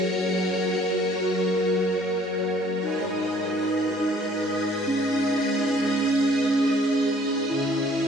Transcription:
Already playing: F#3 F#4 A#4 C#5
0.21 A#4
2.82 G#3 D#4 G#4 B4 D#5
3.99 D#4
4.87 C#4
7.48 C#3 C#4 E4 E5

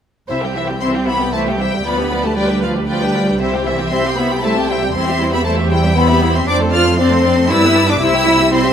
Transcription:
0.28 C2 C3 E3 E4 C5 E5
0.43 G3 C4 G4 G5
0.55 E3 E4 C5 E5
0.68 G3 C4 G4 G5
0.81 E3 C4 E4 C5 E5 C6
0.95 G3 C4 G4 G5
1.07 E3 B3 E4 C5 E5 B5
1.20 G3 C4 G4 G5
1.33 E3 A3 E4 C5 E5 A5
1.46 G3 C4 G4 G5
1.59 E3 G3 E4 C5 E5 G5
1.72 G3 C4 G4 G5
1.85 D2 F3 B3 F4 B4 D5 B5
1.98 G3 D4 G4 B4
2.11 F3 F4 B4 D5
2.23 G3 A3 D4 G4 B4 A5
2.36 F3 G3 F4 B4 D5 G5
2.48 G3 D4 G4 B4
2.62 F3 F4 B4 D5 F5
2.76 G3 D4 G4 B4
2.87 F3 G3 F4 B4 D5 G5
3.02 G3 D4 G4 B4
3.14 F3 F4 B4 D5
3.28 G3 D4 G4 B4
3.39 C2 C3 G3 E4 C5 E5
3.54 C4 G4 G5
3.65 E3 G3 E4 C5 E5
3.79 C4 G4 G5
3.91 G3 C4 E4 C5 E5 C6
4.04 C4 G4 G5
4.16 G3 B3 E4 C5 E5 B5
4.29 C4 G4 G5
4.41 G3 A3 E4 C5 E5 A5
4.55 C4 G4 G5
4.67 G3 E4 C5 E5 G5
4.82 C4 G4 G5
4.93 E2 G3 C4 E4 C5 C6
5.07 C4 G4 E5
5.21 G3 E4 C5
5.32 B3 C4 G4 E5 B5
5.45 G3 A3 E4 C5 A5
5.58 C4 G4 E5
5.69 G3 E4 C5 G5
5.83 C4 G4 E5
5.96 G3 B3 E4 C5 B5
6.09 C4 G4 E5
6.22 G3 E4 C5
6.34 C4 G4 E5 C6
6.47 F2 C4 D4 C5 D5 D6
6.60 A3 C4 A4 C5
6.72 C4 D4 F4 C5 D5 F6
6.85 A3 C4 A4 C5
6.97 C4 D4 C5 D5 C6
7.12 A3 C4 A4 C5
7.24 C4 D4 C5 D5
7.37 A3 C4 A4 C5
7.50 G2 G3 D4 E4 B4 D5 E6
7.62 B3 G4 B4
7.75 G3 D4 B4 D5
7.88 B3 D4 G4 B4 D6
8.00 C2 G3 E4 C5 E6
8.13 C4 G4 E5
8.26 G3 E4 C5
8.39 C4 G4 E5
8.52 G3 C4 E4 C5 C6
8.65 C4 G4 E5

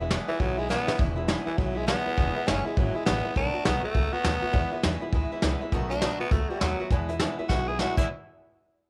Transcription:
Already playing: E1
0.00 E3 G#3 B3 E4
0.10 E2 B2 E3 G#3 B3 E4, snare
0.28 E3 G#3 B3 E4, muted upright bass stroke
0.39 B1 E3 F#3 G#3 B3 E4, kick, open hi-hat
0.58 E3 G#3 B3 E4
0.68 E2 B2 E3 G#3 B3 E4, snare
0.86 E3 G#3 B3 E4, muted upright bass stroke, snare
0.97 E1 E2 B2 E3 G#3 B3 E4, kick, open hi-hat
1.16 E3 G#3 B3 E4
1.28 E2 B2 E3 G#3 B3 E4, snare, open hi-hat
1.46 E3 G#3 B3 E4, muted upright bass stroke
1.57 B1 E3 F#3 G#3 B3 E4, kick, open hi-hat
1.75 E3 G#3 B3 E4
1.86 E2 B2 E3 G#3 B3 E4, snare
2.04 E3 G#3 B3 E4, muted upright bass stroke
2.16 E1 E2 B2 E3 G#3 B3 E4, kick, open hi-hat
2.35 E3 G#3 B3 E4, muted upright bass stroke
2.46 F#1 E2 B2 E3 G#3 B3 C#4 E4, snare
2.64 E3 G#3 B3 E4
2.76 G#1 E3 F#3 G#3 B3 E4, kick, open hi-hat
2.95 E3 G#3 B3 E4, muted upright bass stroke
3.06 A1 E2 B2 E3 G#3 B3 E4, snare
3.24 E3 G#3 B3 E4, muted upright bass stroke
3.35 B1 B2 D#3 A3 B3 D4 F#4, kick, open hi-hat
3.54 A3 B3 F#4, muted upright bass stroke
3.64 B1 B2 D#3 A3 B3 F#4, snare
3.82 A3 B3 F#4, muted upright bass stroke
3.94 C#2 D#3 A3 B3 F#4, kick, open hi-hat
4.13 A3 B3 F#4, muted upright bass stroke
4.24 D#2 B2 D#3 A3 B3 F#4, snare
4.42 A3 B3 F#4, muted upright bass stroke
4.52 E2 B2 E3 G#3 B3 E4, kick, open hi-hat
4.72 E3 G#3 B3 E4, muted upright bass stroke
4.83 E2 B2 E3 G#3 B3 E4, snare
5.01 E3 G#3 B3 E4, muted upright bass stroke
5.12 D2 E3 G#3 B3 E4, kick, open hi-hat
5.31 E3 G#3 B3 E4, muted upright bass stroke
5.42 C#2 E2 B2 E3 G#3 B3 E4, snare
5.61 E3 G#3 B3 E4, muted upright bass stroke
5.72 B1 B2 D#3 A3 B3 F#4, kick, closed hi-hat
5.90 A3 B3 D4 F#4, closed hi-hat
6.01 B2 D#3 A3 B3 F#4, snare, closed hi-hat
6.19 A3 B3 F#4, muted upright bass stroke
6.31 C#2 D#3 A3 B3 F#4, kick, closed hi-hat
6.49 G3 A3 B3 F#4
6.60 D#2 B2 D#3 F#3 A3 B3 F#4, snare, closed hi-hat
6.79 A3 B3 F#4
6.90 E2 B2 E3 G#3 B3 E4, kick, closed hi-hat
7.09 E3 G#3 B3 E4, closed hi-hat
7.20 E2 B2 E3 G#3 B3 E4, snare, closed hi-hat
7.38 E3 G#3 B3 E4, muted upright bass stroke
7.49 B1 E3 G#3 B3 E4 F#4, kick, snare
7.68 E3 G#3 B3 E4 G#4
7.79 E2 B2 E3 G#3 B3 E4 F#4, snare
7.97 E2 B2 E3 G#3 B3 E4, kick, crash

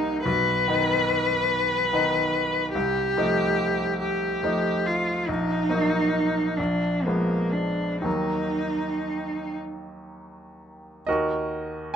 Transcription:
Already playing: C2 G3 A#3 D#4
0.24 B1 B4
0.68 D#3 B3 D#4
1.93 D#3 B3 D#4
2.73 C2 G4
3.17 F3 A3 D#4
4.01 G4
4.43 F3 A3 D#4
4.86 F4
5.28 A#1 D#4
5.69 F#3 A#3 D#4
6.57 A#1 D4
7.04 F3 G#3 A#3 B3
7.52 D4
8.02 D#2 D#3 F#3 A#3 D#4
11.07 D#2 F#4 A#4 D#5

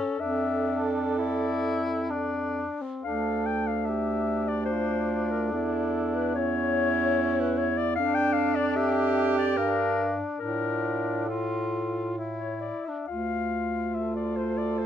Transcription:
Already playing: C#4 A4
0.19 F2 D4 A4 E5
1.18 E4 D5
2.10 D4
2.82 C4
3.02 D2 D4 A4 F5
3.46 G5
3.67 F5
3.86 G4 E5
4.48 D5
4.66 C5
4.71 F4
5.31 A#4
5.49 E2 E4 A4
6.15 B4
6.35 C#4 E4 C#5
7.40 B4
7.58 C#5
7.78 D5
7.96 F2 D4 F5
8.15 G5
8.33 F5
8.55 D5
8.76 G4 E5
9.38 D5
9.57 G2 D4 A#4
10.39 A2 D4 F4 A#4
11.26 F4 A4
12.18 E4
12.38 C#5
12.61 D5
12.85 D4 E5
13.07 D2 F4 F5
13.94 A4 E5
14.16 D5
14.36 C5
14.58 D5
14.78 C5

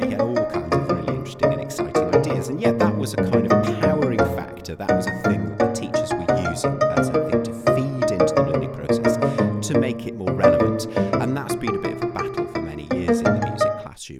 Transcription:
Already playing: G#2 G#4
0.02 C4
0.19 C#4
0.36 D#4
0.54 F4
0.72 C#3 F4 C#5
0.90 F3
1.08 C3
1.43 C#3 D#4
1.79 F4
1.95 D#3 F#4
2.13 C#3 G#4 A#4
2.30 C3
2.65 A#2
2.80 G#2 C5
3.18 F#2
3.33 A#2
3.50 G#2 F#4 D#5
3.67 F4
3.83 F#2 D#4
4.02 C4
4.19 F2 C#4 F5
4.89 F#2 D#4 F#5
5.07 A#5
5.24 G#2 F5
5.60 A#2 C#4 F#5
5.94 D#4
6.11 F4 G#5
6.29 C3 D#4 F#5
6.45 F5
6.64 C#3
6.81 D#5
6.97 C3 C4 F5
7.14 D#3
7.33 A#2
7.67 C3 F4 D#5
8.02 D#4
8.20 D#3 C#4
8.37 C#3 C#5
8.54 C3
8.89 A#2
9.05 A#2 D#4 A#4
9.22 C#3
9.38 G#2 C5
9.75 A#2
10.28 C3
10.44 B2 D4 D5
10.60 A2
10.97 G2
11.13 C3 E4 E5
11.50 F4
11.68 G4
11.85 E4
12.02 F4
12.19 G4
12.38 F4
12.55 E4
12.91 C4
13.08 A#3
13.25 G#2 G#3 F5
13.42 G#5
13.61 D#5

